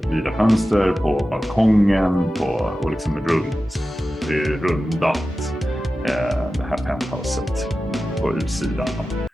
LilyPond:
<<
  \new Staff \with { instrumentName = "Analog polysynth" } { \time 4/4 \key d \major \tempo 4 = 129 <cis' e' a'>8 <cis' e' a'>4 <cis' e' b'>4. r4 | <d' g' b'>8 <d' g' b'>4 <d' g' b'>8 <d' e' a'>4. r8 | <d' fis' a'>4. r2 <d' fis' a'>8 | <d' g' c''>4. r2 <d' g' c''>8 |
<e' a' cis''>4. r2 <e' a' b'>8 | }
  \new Staff \with { instrumentName = "String machine" } { \time 4/4 \key d \major << { r1 | r1 | d'1~ | d'1 |
<e g'>1 | } \\ { r1 | r1 | <fis a>1 | <g c'>1 |
<a cis'>1 | } >> }
  \new Staff \with { instrumentName = "Analog synth bass" } { \clef bass \time 4/4 \key d \major a,,8 a,,8 a,,8 a,,8 a,,8 a,,8 a,,8 a,,8 | g,,8 g,,8 g,,8 g,,8 a,,8 a,,8 a,,8 a,,8 | d,8 d,8 d,8 cis,8 d,8 d,8 d,8 d,8 | c,8 c,8 c,8 b,,8 c,8 c,8 c,8 c,8 |
a,,8 a,,8 a,,8 g,,8 a,,8 a,,8 a,,8 a,,8 | }
  \new DrumStaff \with { instrumentName = "Drums" } \drummode { \time 4/4 bd4 sn8 bd8 bd8 bd8 sn4 | r4 sn8 bd8 bd8 bd8 sn8 bd8 | <cymc hh bd>8 <hh bd>8 <hh sn>8 <hh bd>8 <hh bd>8 hh8 <hh sn>8 hh8 | <hh bd>8 <hh bd>8 <hh sn>8 <hh bd>8 <hh bd>8 hh8 <hh sn>8 hh8 |
<hh bd>8 <hh bd>8 <hh sn>8 <hh bd>8 <hh bd>8 hh8 <hh sn>8 hh8 | }
>>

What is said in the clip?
vida fönster på balkongen på, och liksom runt, det är rundat eh, det här penthouset mm, på utsidan.